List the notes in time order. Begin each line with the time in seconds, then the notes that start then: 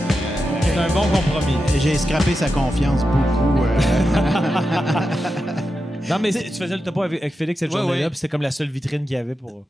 Already playing: F3 C4 D4
0.10 D2, kick, snare, closed hi-hat
0.36 D1, closed hi-hat
0.62 D2, kick, closed hi-hat
0.89 D2, closed hi-hat
1.01 D2, snare
1.14 D1, kick, snare, closed hi-hat
1.41 D2, closed hi-hat
1.68 D2, kick, closed hi-hat
1.94 D1, closed hi-hat
2.20 D2, kick, snare, closed hi-hat
2.46 D1, closed hi-hat
2.73 A#1 A#2 F3 A3 C4 D4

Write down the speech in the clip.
euh, C'est un bon compromis. J'ai scrappé sa confiance beaucoup. Non, mais tu faisais le topo avec, avec Félix cette Ouais, journée-là, ouais. puis c'était comme la seule vitrine qu'il y avait pour.